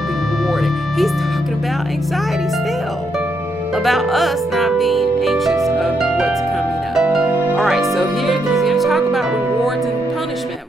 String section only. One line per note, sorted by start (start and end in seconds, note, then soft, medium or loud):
0.00 2.27 F3 medium
0.00 2.27 D4 soft
0.00 2.25 E4 medium
2.29 4.67 F2 medium
2.29 4.67 E3 medium
2.29 4.67 A4 medium
4.69 6.93 E2 medium
4.69 6.93 B2 medium
4.69 6.93 D4 medium
6.94 9.21 D3 medium
6.94 9.22 G3 medium
6.94 10.56 B3 medium
6.94 9.21 F4 medium
9.25 10.56 C3 medium
9.25 10.56 E3 medium